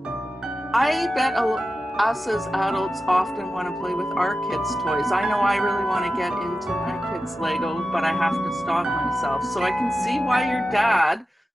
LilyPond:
<<
  \new Staff \with { instrumentName = "Flute" } { \time 3/4 \key b \dorian \tempo 4 = 82 r4 fis''4 gis''4 | a''2 b''4~ | b''2. | a''8 r8 b''8 cis'''4. |
b''4 gis''4 fis''8 gis''8 | }
  \new Staff \with { instrumentName = "Grand piano" } { \time 3/4 \key b \dorian <d'' d'''>8 <fis'' fis'''>8 <gis'' gis'''>8 <fis'' fis'''>8 <e'' e'''>8 <d'' d'''>8 | <cis'' cis'''>8 <e'' e'''>2 r8 | <d'' d'''>8 <fis'' fis'''>8 <gis'' gis'''>8 <fis'' fis'''>8 <e'' e'''>8 <d'' d'''>8 | <cis'' cis'''>8 <e'' e'''>2 r8 |
<fis'' fis'''>4 <b'' b'''>4 <a'' a'''>4 | }
  \new Staff \with { instrumentName = "Grand piano" } { \time 3/4 \key b \dorian b,,16 d'16 cis'16 d'16 a16 d'16 a16 fis'16 a16 d'16 a16 fis'16 | a,,16 cis'16 b16 cis'16 a16 cis'16 a16 g'16 a16 cis'16 a16 g'16 | b,,16 b16 a16 b16 gis16 b16 gis16 fis'16 gis16 b16 gis16 fis'16 | a,,16 b16 a16 b16 fis16 b16 fis16 cis'16 fis16 b16 fis16 cis'16 |
b,,16 b16 a16 b16 fis16 b16 fis16 d'16 fis16 b16 fis16 d'16 | }
>>